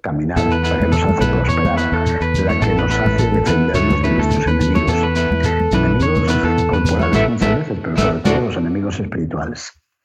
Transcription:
0.36 fingered electric bass E2, clean electric guitar B3 E4 A4, muted clean electric guitar stroke, shekere
0.51 clean electric guitar B4, shekere
0.63 clean electric guitar B3 E4 A4 B4, shekere
0.78 fingered electric bass E2, clean electric guitar E4 A4
0.82 high conga
0.92 clean electric guitar A4, shekere
1.09 high conga
1.19 fingered electric bass B1, clean electric guitar B3 E4 A4 B4, low conga, shekere
1.48 fingered electric bass E2, clean electric guitar C#5, shekere
1.65 high conga, low conga, shekere
1.74 clean electric guitar B3 E4 A4 B4
1.78 shekere
1.91 fingered electric bass E2, clean electric guitar E4 A4
2.06 shekere
2.21 fingered electric bass E2, clean electric guitar B4, shekere
2.34 low conga, shekere
2.47 clean electric guitar E4 A4 C#5, high conga, shekere
2.60 fingered electric bass A1, clean electric guitar B3 E4 A4, shekere
2.78 clean electric guitar B4, shekere
2.89 clean electric guitar B3 E4 A4 B4, shekere
3.03 fingered electric bass A1, clean electric guitar E4 A4, high conga
3.18 clean electric guitar A4, shekere
3.34 high conga
3.46 fingered electric bass E2, clean electric guitar B3 E4 A4 B4, low conga, shekere
3.74 fingered electric bass D2, clean electric guitar F#3 A3 E4 A4 C#5, shekere
3.90 high conga, low conga, shekere
4.03 clean electric guitar F#3 A3 E4 A4 B4, shekere
4.18 fingered electric bass D2, clean electric guitar A3 E4 A4
4.31 shekere
4.46 fingered electric bass D#2, clean electric guitar B4, shekere
4.61 low conga, shekere
4.75 clean electric guitar A3 E4 A4 C#5, high conga, shekere
4.87 fingered electric bass E2, clean electric guitar E3 B3 E4 A4, shekere
5.03 clean electric guitar B4
5.15 clean electric guitar E3 B3 E4 A4 B4, shekere
5.30 fingered electric bass E2, clean electric guitar E4, muted clean electric guitar stroke, high conga
5.43 clean electric guitar A4, shekere
5.60 high conga
5.71 fingered electric bass B1, clean electric guitar E3 B3 E4 B4, low conga, shekere
5.75 clean electric guitar A4
6.00 fingered electric bass E2, clean electric guitar C#5, shekere
6.15 high conga, low conga, shekere
6.28 clean electric guitar E3 B3 E4 A4 B4, shekere
6.43 fingered electric bass E2, clean electric guitar B3 E4 A4
6.58 shekere
6.72 fingered electric bass E2, clean electric guitar B4, shekere
6.85 low conga, shekere
6.99 clean electric guitar B3 E4 A4 C#5, high conga, shekere
7.12 fingered electric bass A1, clean electric guitar B3 E4 A4 B4 E5, high conga, shekere
7.41 fingered electric bass A1, clean electric guitar B3 E4 A4 B4 E5, high conga, shekere
7.96 fingered electric bass A1, clean electric guitar B3 E4 A4 B4 E5, high conga, shekere
8.25 fingered electric bass D2, clean electric guitar D4 E4 F#4 A4 D5, high conga, shekere

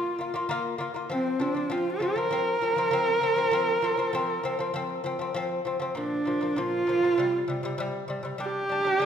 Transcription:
Already playing: lute A#3 F4, horsehead fiddle F4
0.19 lute A#3 F4
0.34 lute A#3 F4
0.49 lute A#3 F4
0.78 lute A#3 F4
0.94 lute A#3 F4
1.10 lute F3 C4, horsehead fiddle C4
1.40 lute F3 C4, horsehead fiddle D4
1.55 lute F3 C4
1.70 lute F3 C4, horsehead fiddle F4
2.00 lute F3 C4, horsehead fiddle A#4
2.16 lute F3 C4
2.31 lute F3 C4
2.62 lute F3 C4
2.76 lute F3 C4
2.91 lute F3 C4
3.21 lute F3 C4
3.36 lute F3 C4
3.51 lute F3 C4
3.82 lute F3 C4
3.97 lute F3 C4
4.13 lute F3 C4
4.43 lute F3 C4
4.59 lute F3 C4
4.74 lute F3 C4
5.04 lute F3 C4
5.19 lute F3 C4
5.34 lute F3 C4
5.65 lute F3 C4
5.80 lute F3 C4
5.95 lute A#2 F3, horsehead fiddle D4
6.25 lute A#2 F3
6.41 lute A#2 F3
6.56 lute A#2 F3, horsehead fiddle F4
6.87 lute A#2 F3
7.02 lute A#2 F3
7.18 lute C3 G3
7.48 lute C3 G3
7.63 lute C3 G3
7.78 lute C3 G3
8.08 lute C3 G3
8.23 lute C3 G3
8.38 lute G3 D4, horsehead fiddle G4
8.69 lute G3 D4
8.85 lute G3 D4
9.00 lute G3 D4

